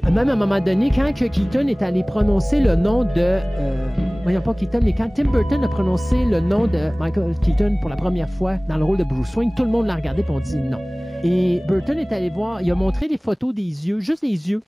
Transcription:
0.00 2.58 C#3 medium
0.00 2.17 E3 medium
0.00 2.16 G#3 medium
0.00 2.60 C#4 medium
0.00 2.16 C#4 medium
0.00 2.16 G#4 medium
0.00 kick loud
0.00 closed hi-hat medium
0.05 1.30 C#2 loud
0.05 1.32 B4 medium
0.05 0.98 G#5 medium
0.10 0.13 D#5 medium
0.16 1.38 E5 medium
0.48 closed hi-hat medium
0.90 kick loud
0.90 closed hi-hat medium
1.33 2.24 C#2 medium
1.33 snare loud
1.33 closed hi-hat medium
1.78 1.99 B4 medium
1.78 1.98 E5 medium
1.78 closed hi-hat soft
2.00 2.20 C#5 medium
2.00 2.20 F#5 medium
2.20 2.61 G1 medium
2.20 2.42 C#5 medium
2.20 2.42 G#5 medium
2.20 kick medium
2.20 closed hi-hat soft
2.43 2.84 B4 medium
2.43 2.69 E5 medium
2.59 5.19 F#3 medium
2.59 5.20 F#4 medium
2.63 3.91 F#1 loud
2.63 4.77 C#3 medium
2.63 4.77 E3 medium
2.63 4.77 G#3 medium
2.63 4.77 G#4 medium
2.63 2.72 G#4 medium
2.63 kick loud
2.63 closed hi-hat medium
2.70 5.25 A4 medium
2.70 5.24 E5 medium
3.09 3.53 D5 loud
3.09 closed hi-hat medium
3.51 4.35 E5 loud
3.51 closed hi-hat medium
3.95 4.79 A1 loud
3.95 snare loud
3.95 closed hi-hat medium
4.39 closed hi-hat soft
4.81 5.22 D#2 medium
4.81 4.96 F#5 medium
4.81 kick medium
4.81 closed hi-hat soft
5.20 7.79 D3 medium
5.20 7.81 C#4 medium
5.24 6.52 D2 loud
5.24 7.38 C#3 medium
5.24 7.38 F#3 medium
5.24 7.38 B3 medium
5.24 7.38 F#4 medium
5.24 7.82 F#4 medium
5.24 7.83 B4 medium
5.24 7.40 B5 medium
5.24 kick loud
5.24 closed hi-hat medium
5.31 7.85 E5 medium
5.70 closed hi-hat medium
6.12 kick loud
6.12 closed hi-hat medium
6.55 7.39 D2 loud
6.55 snare loud
6.55 closed hi-hat medium
7.00 closed hi-hat soft
7.42 7.83 G1 loud
7.42 8.04 F#5 medium
7.42 kick medium
7.42 closed hi-hat soft
7.80 10.40 F#3 medium
7.80 10.42 C#4 soft
7.87 9.13 F#1 medium
7.87 7.93 G#4 soft
7.91 10.47 A4 medium
7.91 10.45 E5 medium
8.04 8.27 E5 medium
8.75 9.64 G#5 loud
9.18 10.06 A1 medium
9.63 10.06 E5 medium
10.05 10.44 D2 medium
10.05 11.32 C#5 medium
10.42 13.01 C#3 medium
10.42 13.02 B3 medium
10.49 11.74 C#2 medium
10.49 13.02 B4 soft
10.49 13.02 E5 medium
11.38 11.76 D5 medium
11.80 12.68 C#2 medium
11.80 12.62 E5 medium
12.67 13.02 G1 medium
12.67 13.02 G#5 medium

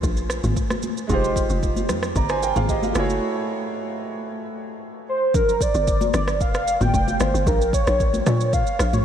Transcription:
0.00 0.41 A#1 medium
0.00 1.04 A#3 medium
0.00 1.05 C#4 medium
0.00 1.06 F4 medium
0.00 1.07 G#4 medium
0.00 1.08 C5 medium
0.00 kick loud
0.00 shaker medium
0.17 shaker soft
0.30 cross-stick medium
0.30 shaker loud
0.44 0.56 G#1 medium
0.44 mid tom medium
0.44 high conga medium
0.44 shaker medium
0.56 kick loud
0.56 shaker medium
0.70 cross-stick medium
0.70 high conga medium
0.70 shaker soft
0.83 high conga medium
0.83 shaker medium
0.97 shaker medium
1.07 1.47 F1 loud
1.07 2.91 G#3 medium
1.07 2.91 D#4 medium
1.07 2.92 F4 medium
1.07 kick loud
1.07 low conga medium
1.07 shaker medium
1.12 2.15 G4 medium
1.12 2.16 C5 medium
1.24 shaker medium
1.36 kick medium
1.36 shaker medium
1.50 1.91 F1 loud
1.50 shaker medium
1.63 kick medium
1.63 shaker medium
1.76 high conga medium
1.76 shaker medium
1.89 2.14 F2 loud
1.89 cross-stick medium
1.89 low conga medium
1.89 shaker medium
2.03 cross-stick medium
2.03 shaker soft
2.16 2.53 G1 loud
2.16 2.30 D5 medium
2.16 2.29 A#5 medium
2.16 kick loud
2.16 shaker medium
2.29 2.42 C5 medium
2.29 2.42 G#5 medium
2.29 cross-stick medium
2.29 shaker medium
2.43 2.56 A#4 medium
2.43 2.56 G5 medium
2.43 shaker medium
2.56 2.93 G#1 medium
2.56 2.69 G#4 medium
2.56 2.69 F5 medium
2.56 mid tom medium
2.56 high conga medium
2.56 shaker medium
2.69 2.83 G4 medium
2.69 2.82 D#5 medium
2.69 kick medium
2.69 shaker medium
2.83 2.96 G#4 medium
2.83 3.08 F5 medium
2.83 high conga medium
2.83 shaker soft
2.93 3.20 F#1 loud
2.93 5.03 A3 medium
2.93 5.04 E4 medium
2.93 5.04 F#4 medium
2.93 cross-stick loud
2.93 high conga medium
2.93 shaker medium
2.98 5.05 G#4 medium
2.98 5.06 C#5 medium
3.10 shaker medium
5.09 5.33 C5 loud
5.34 5.63 A#4 loud
5.34 kick loud
5.34 low conga medium
5.34 shaker medium
5.49 shaker medium
5.61 6.15 D5 loud
5.61 kick medium
5.61 shaker loud
5.74 6.11 G1 loud
5.74 shaker medium
5.88 kick loud
5.88 shaker medium
6.01 high conga medium
6.01 shaker medium
6.14 6.42 G1 loud
6.14 6.39 D5 loud
6.14 cross-stick medium
6.14 low conga medium
6.14 shaker medium
6.28 cross-stick loud
6.28 shaker medium
6.41 6.78 F1 loud
6.41 6.83 F5 loud
6.41 kick loud
6.41 shaker medium
6.54 cross-stick medium
6.54 shaker medium
6.68 shaker medium
6.81 6.93 G1 medium
6.81 6.94 G5 loud
6.81 mid tom medium
6.81 high conga medium
6.81 shaker medium
6.94 7.18 F1 medium
6.94 7.23 G5 loud
6.94 kick medium
6.94 shaker medium
7.08 high conga medium
7.08 shaker soft
7.20 7.33 G1 loud
7.20 7.49 C5 loud
7.20 cross-stick loud
7.20 high conga medium
7.20 shaker medium
7.34 7.46 G1 loud
7.34 shaker medium
7.47 7.84 A#1 loud
7.47 7.73 A#4 loud
7.47 kick loud
7.47 low conga medium
7.47 shaker medium
7.62 shaker medium
7.73 8.23 C#5 loud
7.73 kick medium
7.73 shaker loud
7.87 8.24 A#1 loud
7.87 cross-stick medium
7.87 shaker medium
8.00 kick medium
8.00 shaker medium
8.14 high conga medium
8.14 shaker medium
8.26 8.64 A#2 loud
8.26 8.55 C#5 loud
8.26 cross-stick medium
8.26 low conga medium
8.26 shaker loud
8.41 shaker medium
8.53 8.93 F5 loud
8.53 kick loud
8.53 shaker medium
8.67 shaker medium
8.79 9.04 A#1 medium
8.79 cross-stick loud
8.79 shaker loud
8.93 9.04 C#5 medium
8.93 mid tom medium
8.93 high conga medium
8.93 shaker medium

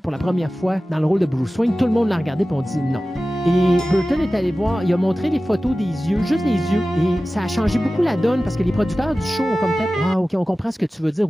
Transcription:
0.15 0.65 C#3 medium
0.15 1.66 G#3 soft
0.15 0.40 D#4 soft
0.15 0.90 F4 soft
0.41 1.63 D#4 soft
0.65 1.14 F3 soft
0.92 1.66 F4 soft
1.15 1.40 D#3 soft
1.40 1.66 F3 soft
1.65 3.13 F#2 medium
1.65 3.13 A#3 medium
1.65 1.90 C#4 soft
1.65 2.42 F#4 medium
1.92 3.14 C#4 soft
2.15 3.13 F#3 soft
2.43 3.14 F#4 soft
2.64 2.90 A#2 soft
2.64 3.18 C#4 medium
2.90 3.15 C3 medium
3.15 4.12 C#2 medium
3.15 3.66 C#3 medium
3.15 4.18 F4 medium
3.65 4.63 F3 medium
3.65 3.79 C4 soft
3.79 4.41 D#4 soft
4.16 4.64 C#2 medium
4.16 4.64 G#2 medium
4.16 4.40 D#4 medium
4.40 5.37 C#4 medium
4.40 4.64 D#4 soft
4.66 5.62 F#2 medium
4.66 6.14 F#2 medium
4.66 5.16 F#3 medium
4.66 6.15 A#3 soft
4.66 5.92 C#4 soft
4.70 5.17 F#4 medium
5.17 6.14 F#3 soft
5.17 6.15 F#4 medium
5.65 6.14 E2 medium
5.65 6.14 C#3 medium
5.65 6.19 C#4 medium
5.93 6.15 C#4 medium
6.16 7.13 F2 medium
6.16 7.17 F2 medium
6.16 6.68 F3 medium
6.16 7.20 F4 medium
6.20 7.68 G#3 medium
6.20 6.68 C#4 medium
6.69 7.65 F3 medium
6.69 7.43 C#4 soft
7.16 7.64 F2 medium
7.16 7.67 F2 medium
7.16 7.45 C#4 medium
7.43 7.65 C#4 medium
7.43 7.67 F4 medium
7.66 8.38 G#2 medium
7.66 8.67 G#2 medium
7.66 8.16 D#3 medium
7.66 9.15 C4 medium
7.66 7.95 D#4 medium
7.66 8.93 D#4 medium
7.66 8.18 F#4 medium
7.94 8.68 C4 medium
8.17 9.18 D#3 soft
8.17 9.15 F#4 medium
8.41 8.64 A#1 medium
8.67 8.90 G#1 medium
8.67 9.15 G#2 medium
8.67 9.15 C4 medium
8.92 9.15 F#1 medium
8.92 9.16 D#4 soft
9.17 10.14 F#2 medium
9.17 9.95 A4 medium
9.68 10.14 F#3 soft
9.68 10.14 C#4 soft
9.94 10.14 G#4 medium

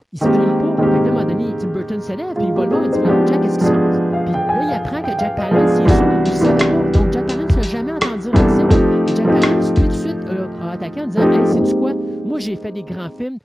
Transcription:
0.21 0.72 D#3 medium
0.21 0.73 G#3 medium
0.21 0.74 A#3 medium
0.21 0.74 C4 medium
0.26 0.75 G4 medium
0.78 2.04 D#3 medium
0.78 2.04 G#3 medium
0.78 2.05 A#3 medium
0.78 2.06 C4 medium
0.83 2.06 G4 medium
2.36 2.55 G#3 soft
2.36 2.55 F4 medium
2.56 2.70 A#3 soft
2.56 2.70 G4 medium
2.71 2.90 C4 medium
2.71 2.90 G#4 medium
2.93 3.25 D#4 soft
2.93 3.25 C5 medium
3.05 3.55 F3 medium
3.05 3.56 G#3 medium
3.05 3.56 B3 medium
3.05 3.57 D4 medium
3.09 3.57 G4 medium
3.61 4.87 F3 medium
3.61 4.87 G#3 medium
3.61 4.88 B3 medium
3.61 4.88 D4 medium
3.65 4.89 G#4 medium
4.13 4.31 F5 medium
4.34 4.47 G5 medium
4.49 4.67 G#5 medium
4.69 5.01 F5 medium
5.04 5.17 G5 medium
5.19 5.37 F5 medium
5.38 5.52 D#5 medium
5.51 5.85 F3 medium
5.51 5.85 G#3 medium
5.51 5.86 B3 medium
5.51 5.86 D4 medium
5.51 5.86 F5 medium
5.56 5.87 G#4 medium
5.86 6.37 C2 medium
5.86 6.37 E3 medium
5.86 6.38 G3 medium
5.86 6.38 B3 medium
5.86 6.39 D4 medium
5.86 kick loud
5.86 closed hi-hat medium
5.91 6.39 F#4 medium
6.26 closed hi-hat medium
6.41 7.68 C2 medium
6.41 7.68 E3 medium
6.41 7.69 G3 medium
6.41 7.70 B3 medium
6.41 closed hi-hat soft
6.45 7.70 D4 medium
6.45 7.70 G4 medium
6.59 cross-stick loud
6.59 closed hi-hat medium
6.94 kick medium
6.94 closed hi-hat soft
7.29 closed hi-hat medium
7.50 kick medium
7.63 closed hi-hat medium
8.01 cross-stick loud
8.01 closed hi-hat medium
8.33 8.67 C2 medium
8.33 8.67 E3 medium
8.33 8.67 G3 medium
8.33 8.68 B3 medium
8.33 kick medium
8.33 closed hi-hat medium
8.37 8.69 D4 medium
8.37 8.69 A4 medium
8.69 9.20 F3 medium
8.69 9.20 A3 medium
8.69 9.21 C4 medium
8.69 9.21 D#4 medium
8.69 kick loud
8.69 closed hi-hat medium
8.73 9.22 G4 medium
9.08 closed hi-hat medium
9.24 10.51 F3 medium
9.24 10.52 A3 medium
9.24 10.52 C4 medium
9.24 10.53 D#4 medium
9.29 10.53 G4 medium
9.42 cross-stick loud
9.42 closed hi-hat medium
9.76 kick medium
9.76 closed hi-hat soft
11.17 11.50 F3 medium
11.17 11.50 A3 medium
11.17 11.51 C4 medium
11.17 11.51 D#4 medium
11.22 11.52 G4 medium
11.50 13.25 G#3 medium
11.50 13.25 A#3 medium
11.54 13.25 C4 medium
11.54 13.25 D#4 medium
11.59 13.25 G4 medium

